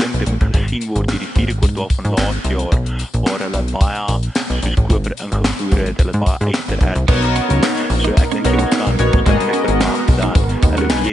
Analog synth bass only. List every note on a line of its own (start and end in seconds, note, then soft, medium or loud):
0.14 0.23 B1 medium
0.26 0.37 A#1 medium
0.41 0.51 A1 medium
0.54 0.75 G#1 loud
0.95 1.16 G#1 loud
1.36 1.64 G#1 loud
1.63 1.84 G#2 loud
2.05 2.14 G#2 medium
2.17 2.38 G#1 loud
2.44 2.65 C2 medium
2.72 3.04 B1 loud
3.14 3.23 A#1 loud
3.54 3.75 B1 medium
4.08 4.29 A#1 medium
4.50 4.60 B1 medium
4.63 4.74 A#1 medium
4.77 4.87 A1 medium
4.90 5.11 G#1 medium
5.32 5.53 G#1 loud
5.72 5.93 G#1 medium
6.14 6.23 G#2 medium
6.41 6.51 G#2 loud
6.68 6.78 G#1 medium
6.81 6.92 B1 medium
6.95 7.05 C2 loud
7.08 7.40 B1 loud
7.50 7.60 C#2 loud
7.90 8.11 A#1 loud
8.44 8.65 B1 medium
8.86 8.96 B1 medium
8.99 9.10 A#1 medium
9.13 9.23 A1 medium
9.26 9.37 G#1 loud
9.68 9.89 G#1 loud
10.08 10.29 B1 loud
10.35 10.56 G#1 loud
10.63 10.91 D#2 medium
10.90 11.10 B1 loud